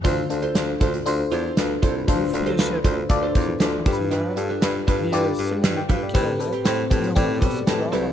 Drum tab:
HH |x-xxx-xxx-x-x-x-|x-xxx-x-x-x-x-x-|x-x-x-x-x-x-x-x-|x-xxx-xxx-x-x-x-|
SD |----o-------o---|----o-------o---|----o-------o---|----o-------o---|
BD |o-----o-------o-|o-----o-o-o---o-|------o-------o-|o-----o-o-o-----|